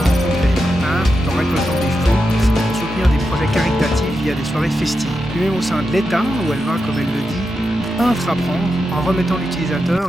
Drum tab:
RD |x-x-x-x-x-x-x-x-|x-x-x-x---------|----------------|----------------|
SD |----o-------o---|----o----o--o-o-|----------------|----------------|
T1 |----------------|--------o-------|----------------|----------------|
T2 |----------------|-----------o----|----------------|----------------|
FT |----------------|---------------o|----------------|----------------|
BD |o--o----o-------|o--o----o-------|----------------|----------------|

RD |----------------|
SD |----------------|
T1 |----------------|
T2 |----------------|
FT |----------------|
BD |----------------|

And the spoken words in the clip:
rencontres et des partages, tout en récoltant des fonds pour soutenir des projets caritatifs via des soirées festives. Puis même au sein de l'État, où elle va, comme elle le dit, intraprendre en remettant l'utilisateur,